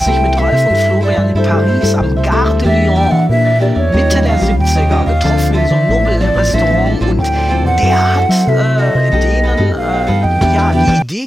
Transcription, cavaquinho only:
0.06 E4 A4 C5 E5
0.37 E4 A4 C5 E5
0.53 A4 C5 E5
0.88 A4 C5 E5
1.01 E4 A4 C5 E5
1.16 A4 C5 E5
1.35 E4 A4 C5 E5
1.67 E4 A4 C5 E5
1.81 E4 A4 C5 E5
2.17 A4 C5 E5
2.32 E4 A4 C5 E5
2.45 A4 C5 E5
2.64 G4 A#4 D5 E5
2.95 G4 A#4 D5 E5
3.11 A#4 D5 E5
3.45 A#4 D5 E5
3.59 G4 A#4 D5 E5
3.75 A#4 D5 E5
3.92 D#4 G4 C#5 D#5
4.25 D#4 G4 C#5 D#5
4.40 D#4 G4 C#5 D#5
4.76 G4 C#5 D#5
4.91 D#4 G4 C#5 D#5
5.06 G4 C#5 D#5
5.23 F4 A4 C5 D5
5.54 F4 A4 C5 D5
5.70 A4 C5 D5
6.05 A4 C5 D5
6.21 F4 A4 C5 D5
6.36 A4 C5 D5
6.54 F4 A4 C5 D5
6.85 F4 A4 C5 D5
7.01 F4 A4 C5 D5
7.35 A4 C5 D5
7.49 F4 A4 C5 D5
7.65 A4 C5 D5
7.83 F#4 A4 C5 E5
8.13 F#4 A4 C5 E5
8.29 A4 C5 E5
8.63 A4 C5 E5
8.78 F#4 A4 C5 E5
8.94 A4 C5 E5
9.12 A4 B4 D#5 G5
9.43 A4 B4 D#5 G5
9.57 A4 B4 D#5 G5
9.92 B4 D#5 G5
10.07 A4 B4 D#5 G5
10.22 B4 D#5 G5
10.41 E4 G4 B4 D5
10.72 E4 G4 B4 D5
10.87 G4 B4 D5

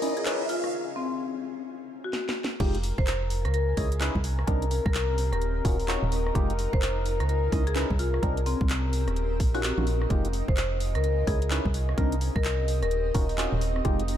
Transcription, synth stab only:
0.02 C#4 D#4 E4 D#5
0.26 C#4 D#4 E4 B4
2.60 G#3 D#4 F4 G4
3.77 C#4 D#4 E4 D#5
4.00 C#4 D#4 E4 B4
4.47 C4 D4 D#4 A#4
5.65 C#4 D#4 F4 F#4
5.88 C#4 D#4 F4 F#4
6.35 G#3 D#4 F4 G4
7.52 C#4 D#4 E4 D#5
7.76 C#4 D#4 E4 B4
8.23 C4 D4 D#4 A#4
9.54 C#4 D#4 F4 F#4
9.78 C#4 D#4 F4 F#4
10.10 G#3 D#4 F4 G4
11.27 C#4 D#4 E4 D#5
11.51 C#4 D#4 E4 B4
11.98 C4 D4 D#4 A#4
13.15 C#4 D#4 F4 F#4
13.38 C#4 D#4 F4 F#4
13.85 G#3 D#4 F4 G4

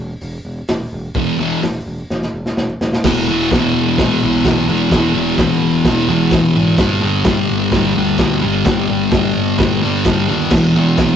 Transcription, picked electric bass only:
Already playing: E1
0.22 E1
0.45 E1
0.69 E1
0.92 E1
1.15 E1
1.39 E1
1.63 E1
1.86 E1
2.10 E1
2.34 E1
2.57 E1
2.81 E1
3.04 E1
3.28 E1
3.51 E1
3.73 E1
3.98 E1
4.21 B1
4.44 B1
4.69 E1
4.91 E1
5.15 E1
5.38 E1
5.62 E1
5.84 E1
6.08 E2
6.31 E1
6.55 G#1
6.77 G1
7.03 G1
7.24 G1
7.49 G1
7.71 G1
7.97 D2
8.18 D2
8.43 G1
8.65 G1
8.90 G1
9.11 G1
9.35 G1
9.58 G1
9.82 G2
10.04 G1
10.28 D#2
10.51 E1
10.75 E1
10.98 E1

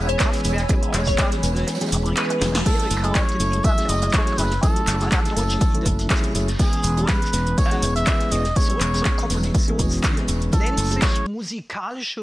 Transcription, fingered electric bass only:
Already playing: E1
0.45 E1
0.94 E1
1.43 E1
1.92 E1
2.41 E1
2.91 F#1
3.40 F#1
3.89 F#1
4.38 F#1
4.87 F#1
5.37 F#1
5.86 F#1
6.35 F#1
6.84 E1
7.33 E1
7.82 E1
8.32 E1
8.81 E1
9.30 E1
9.79 E1
10.28 E1
10.77 F#1

